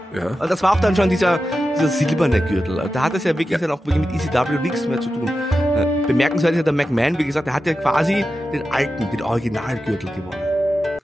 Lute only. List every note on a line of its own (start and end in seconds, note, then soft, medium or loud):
0.00 0.44 A3 medium
0.74 0.99 F#3 medium
1.00 1.25 A#3 medium
1.27 1.52 C4 medium
1.52 1.80 D4 loud
1.79 2.05 C4 loud
2.05 2.33 A#3 medium
2.32 3.61 A3 medium
3.91 4.19 F#3 medium
4.19 4.25 A#3 medium
4.27 4.31 A3 medium
4.32 4.45 A#3 medium
4.46 4.72 C4 medium
4.72 5.26 A#3 medium
5.27 5.52 C4 loud
5.52 6.54 D4 loud
7.14 7.67 F#3 medium
7.68 7.94 G3 medium
7.94 8.13 A3 medium
8.13 8.19 C4 medium
8.21 8.68 A#3 medium
8.65 8.71 D4 medium
8.73 8.97 C4 loud
9.01 9.54 A#3 medium
9.54 9.60 A3 medium
9.62 9.68 A3 medium
9.69 9.75 A3 medium
9.76 9.82 A3 medium
9.86 9.91 A3 medium
9.92 9.98 A3 medium
10.07 10.30 F#3 medium
10.32 10.86 G3 loud
10.84 10.99 A3 medium